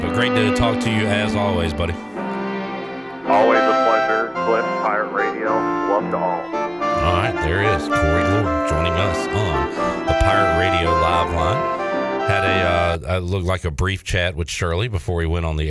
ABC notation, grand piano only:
X:1
M:4/4
L:1/8
Q:1/4=111
K:Cphr
V:1 name="Grand piano" clef=bass
[G,,,G,,=D,G,=B,G]8 | [C,,C,F,G,CG]4 [C,,C,=E,G,CG]4 | [K:F] [F,,C,F,A,F] [C,,C,F,A,F]3 [B,,,B,,D,F,B,F] z [F,,,F,,D,F,B,F] z | [D,,D,F,A,F] [A,,,A,,D,F,A,F]3 [D,,D,A,B,G] z [D,,D,A,B,G] z |
[C,,C,E,G,CG] [G,,,G,,E,G,CG]3 [=B,,,=B,,F,=B,DG] z [B,,,B,,F,B,DG] z | [C,,C,F,A,CA] [C,,C,F,A,CA]3 [C,,C,D,G,CE] z [G,,,G,,D,G,CE] z |]